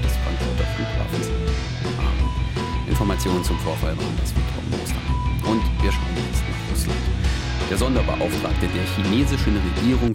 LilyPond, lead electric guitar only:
\new Staff \with { instrumentName = "Lead electric guitar" } { \time 4/4 \key a \lydian \tempo 4 = 167 d''8 d''8 b'8 e''8 e''8 b'8 a'4 | r4. g''8 b''8 g''8 b''8 g''8 | b''8 b''2 r4. | r4. g''8 b''8 g''8 b''8 g''8 |
b''8 fis''2 r4. | r4 <b b'>4 <dis' dis''>4. <cis' cis''>8~ | <cis' cis''>8 <cis' cis''>2. r8 | }